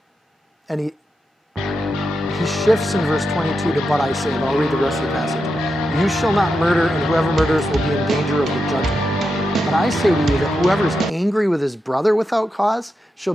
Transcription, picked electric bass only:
1.56 G1
1.92 G1
2.29 G1
2.65 G1
3.02 G1
3.38 G1
3.73 G1
4.11 G1
4.48 D#2
4.85 D#2
5.19 D#2
5.56 D#2
5.91 D#2
6.29 D#2
6.67 D#2
7.01 D#2
7.38 G1
7.74 G1
8.12 G1
8.47 G1
8.84 G1
9.21 G1
9.56 G1
9.91 E2
10.29 D#2
10.65 D#2
11.00 D#2

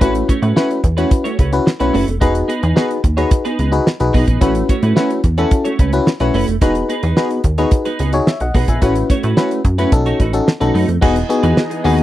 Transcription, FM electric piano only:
0.01 C#4 E4 F#4 B4
0.56 C#4 E4 F#4 B4
0.97 C#4 E4 F#4 B4
1.52 C#4 E4 F#4 B4
1.80 C#4 E4 F#4 B4
2.21 D#4 F#4 G#4 B4
2.76 D#4 F#4 G#4 B4
3.17 D#4 F#4 G#4 B4
3.72 D#4 F#4 G#4 B4
4.00 D#4 F#4 G#4 B4
4.41 C#4 E4 F#4 B4
4.96 C#4 E4 F#4 B4
5.38 C#4 E4 F#4 A4
5.93 C#4 E4 F#4 B4
6.20 C#4 E4 F#4 B4
6.62 D#4 F#4 G#4 B4
7.17 D#4 F#4 G#4 B4
7.58 D#4 F#4 G#4 B4
8.13 D#4 F#4 G#4 C#5
8.27 C#5 E5
8.41 D#5 F#5
8.68 E5 G#5
8.82 C#4 E4 F#4 B4
9.37 C#4 E4 F#4 B4
9.78 C#4 E4 F#4 B4
9.92 C#4 D#4 F#4 A4
10.33 C#4 D#4 F#4 A4
10.60 C#4 D#4 F#4 A4
11.01 B3 D#4 F#4 G#4
11.29 B3 D#4 F#4 G#4
11.84 B3 D#4 F#4 G#4

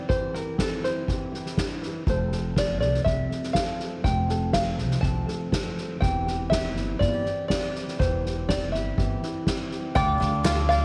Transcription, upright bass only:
2.07 F1
2.81 C2
3.06 C2
4.05 F1
4.78 C2
5.03 C2
6.02 E1
6.76 G1
7.01 G1
8.01 E1
8.73 G1
8.98 G1
9.96 D2
10.21 D2

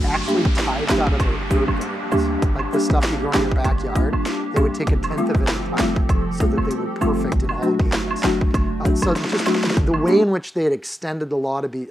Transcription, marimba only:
0.28 G3 A#3 D4 G4
0.89 G3 A#3 D4 G4
1.50 G3 A#3 D4 G4
2.11 G3 A#3 D4 G4
2.73 G3 A#3 D4 G4
3.34 G3 A#3 D4 G4
3.95 G3 A#3 D4 F4
4.56 G3 A#3 D4 G4
5.18 G3 A3 C4 F4
5.79 G3 A3 C4 F4
6.40 G3 A3 C4 F4
7.01 G3 A3 C4 F4
7.62 F#3 A3 D4 F#4
8.24 F#3 A3 D4 F#4
8.85 F#3 A3 D4 F#4
9.46 F#3 A3 D4 F#4
10.07 G3 A#3 D4 G4

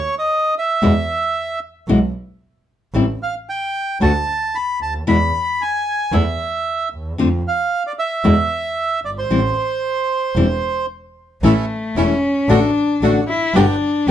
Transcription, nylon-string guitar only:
0.82 B2 E3 G#3 B3 E4
1.89 B2 E3 G#3 B3 E4
2.94 E3 G3 C4 E4
4.01 D3 A3 D4 F#4
5.07 B2 E3 G#3 B3 E4
6.12 E3 A3 B3 E4
7.18 D3 A3 C4 F4
8.24 B2 D3 G#3 B3 E4
9.30 E3 G3 C4 E4
10.36 E3 G3 C4 E4
11.43 E3 A3 C#4 E4
11.96 E3 A3 C#4 E4
12.49 D3 A3 D4 F#4
13.02 D3 A3 D4 F#4
13.56 B2 D3 G3 B3 G4

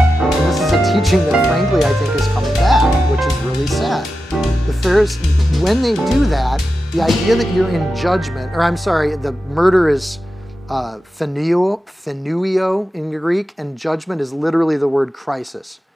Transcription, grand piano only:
0.00 F#5
0.18 D#3 C4 D4 F#4 G#4
0.22 A4
0.36 C5
0.60 D#5
0.71 F3 A#3 D4 G4 F5
0.97 A4
1.11 D5
1.30 D#3 A#3 C4 G4 F5
1.48 D#5
1.71 D5
1.85 C5
2.08 A#4
2.21 A4
2.39 C#5
2.43 D5
2.58 F5
2.72 A5
2.82 D#3 C4 D4 F#4 G5
2.95 F#5
3.18 C5
3.70 D#3 A#3 D4 G4
4.32 D#3 A#3 D4 G4
5.97 F#3 C4 D4 A4
6.98 G2
7.07 F3
7.15 A#3
7.23 G4
7.66 A#4
7.72 D5
7.80 G5
7.91 A#5
8.00 D6
8.11 G6
8.22 A#6

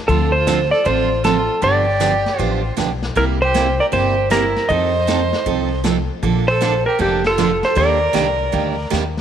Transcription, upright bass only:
0.09 D2
0.86 A1
1.62 G1
2.39 A1
2.78 B1
3.16 C2
3.93 G1
4.70 F2
5.46 C2
6.23 A#1
7.00 F1
7.76 D#2
8.15 C2
8.54 D2
8.92 D#2

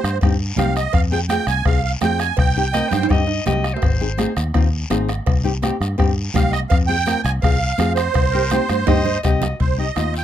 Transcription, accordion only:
Already playing: C5
0.57 F5
0.76 D#5
0.93 F5
1.12 G5
1.29 G5
1.48 G#5
1.66 F5
1.84 F5
2.02 G5
2.19 G#5
2.38 G5
6.35 F5
6.52 D#5
6.69 F5
6.87 G5
7.23 G#5
7.42 F5
7.95 C5
9.61 C5
9.79 D#5
9.97 D#5
10.17 G5

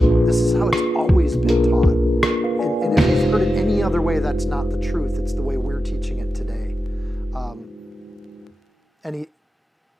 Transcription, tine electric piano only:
Already playing: A#3 D4 F4
0.00 G#4 B4
1.44 A#3 D4 F4
1.49 G#4 A#4
2.44 B4 F5
2.59 D5 G#5
2.81 B4 F5
2.86 G#3
2.92 D#4
2.97 F4
3.03 G4
3.09 C5

